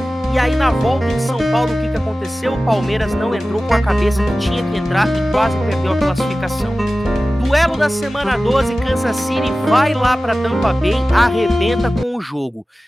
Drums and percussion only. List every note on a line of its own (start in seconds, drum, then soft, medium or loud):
0.24 ride medium
0.52 cross-stick medium
0.52 hi-hat pedal medium
0.52 ride medium
0.70 ride soft
0.81 ride medium
1.10 hi-hat pedal medium
1.10 ride medium
1.27 ride soft
1.39 ride medium
1.57 ride soft
1.67 cross-stick medium
1.67 hi-hat pedal soft
1.67 ride medium
1.96 ride soft
2.25 hi-hat pedal medium
2.25 ride medium
2.72 snare medium
2.82 snare soft
2.82 hi-hat pedal medium
3.01 kick medium
3.01 crash medium
3.40 hi-hat pedal soft
3.40 ride medium
3.58 ride soft
3.69 ride medium
3.98 cross-stick medium
3.98 hi-hat pedal medium
3.98 ride medium
4.27 ride medium
4.45 kick medium
4.45 ride medium
4.56 hi-hat pedal medium
4.75 ride soft
4.85 ride soft
5.04 snare soft
5.14 cross-stick medium
5.14 hi-hat pedal soft
5.14 ride medium
5.33 ride soft
5.43 ride medium
5.71 hi-hat pedal medium
5.71 ride medium
6.00 snare soft
6.00 ride medium
6.18 snare medium
6.18 ride medium
6.29 hi-hat pedal medium
6.47 ride soft
6.58 ride medium
6.87 hi-hat pedal medium
6.87 ride medium
7.05 ride soft
7.15 ride medium
7.45 cross-stick medium
7.45 hi-hat pedal medium
7.45 ride medium
7.62 ride soft
7.74 ride medium
8.02 hi-hat pedal medium
8.02 ride medium
8.20 ride soft
8.31 ride medium
8.50 snare soft
8.60 cross-stick medium
8.60 hi-hat pedal medium
8.60 ride medium
8.78 kick medium
8.78 ride medium
9.07 snare soft
9.18 hi-hat pedal medium
9.18 ride medium
9.46 ride medium
9.76 cross-stick medium
9.76 hi-hat pedal medium
9.76 ride medium
9.94 ride soft
10.05 ride medium
10.33 hi-hat pedal medium
10.33 ride medium
10.62 ride medium
10.91 cross-stick medium
10.91 hi-hat pedal medium
10.91 ride medium
11.09 kick medium
11.09 ride medium
11.49 snare soft
11.49 hi-hat pedal medium
11.67 snare medium
11.78 snare medium
11.96 snare medium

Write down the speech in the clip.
E aí, na volta em São Paulo, o que, que aconteceu? O Palmeiras não entrou com a cabeça que tinha que entrar e quase perdeu a classificação. Duelo da semana 12, Kansas City vai lá para Tampa Bay, arrebenta com o jogo.